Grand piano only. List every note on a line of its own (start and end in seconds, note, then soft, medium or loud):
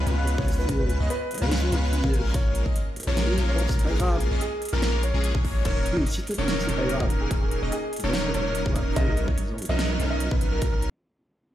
0.18 0.34 F5 medium
0.38 0.55 C#5 medium
0.59 0.75 B4 medium
0.80 1.04 B4 loud
1.10 1.35 B4 loud
1.41 1.66 F5 loud
1.72 1.97 F5 loud
2.34 2.59 C#5 loud
3.07 3.40 C#5 loud
3.48 3.65 C#5 medium
3.69 3.86 A#4 medium
3.90 4.06 G#4 medium
4.11 4.35 G#4 loud
4.41 4.66 G#4 loud
4.73 4.97 A#4 loud
5.03 5.29 C#5 loud
5.65 5.91 C#5 loud
6.38 6.71 C#5 loud
6.79 6.96 C#5 medium
7.00 7.17 A#4 medium
7.21 7.37 G#4 medium
7.41 7.66 G#4 medium
7.72 7.97 G#4 medium
8.04 8.29 C#5 loud
8.34 8.60 C#5 medium
8.96 9.22 D#5 loud
9.69 10.02 D#5 loud
10.10 10.27 D#5 medium
10.31 10.48 B4 medium
10.52 10.68 A#4 medium
10.73 10.90 A#4 medium